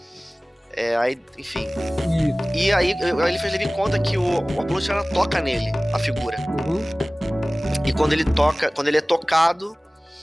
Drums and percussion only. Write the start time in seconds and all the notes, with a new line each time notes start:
1.56 high bongo, high conga, long guiro
1.77 high bongo, high conga
1.98 high bongo, high conga, short guiro
2.18 high conga, short guiro
2.39 high bongo, high conga, long guiro
2.60 high bongo, high conga
2.81 high bongo, low bongo, high conga, short guiro
3.02 high bongo, short guiro
3.23 high bongo, high conga, long guiro
3.44 high bongo, high conga
3.65 high bongo, high conga, short guiro
3.85 high conga, short guiro
4.06 high bongo, high conga, long guiro
4.27 high bongo, high conga
4.48 high bongo, low bongo, high conga, short guiro
4.69 high bongo, high conga, short guiro
4.90 high bongo, high conga, long guiro
5.12 high bongo, high conga
5.32 high bongo, high conga, short guiro
5.53 high conga, short guiro
5.74 high bongo, high conga, long guiro
5.95 high bongo, high conga
6.16 high bongo, low bongo, high conga, short guiro
6.37 high bongo, high conga, short guiro
6.58 high bongo, high conga, long guiro
6.80 high bongo, high conga
7.00 high bongo, high conga, short guiro
7.21 high conga, short guiro
7.42 high bongo, high conga, long guiro
7.63 high bongo, high conga
7.84 high bongo, low bongo, high conga, short guiro
8.05 high bongo, high conga, short guiro
8.26 low bongo, low conga, long guiro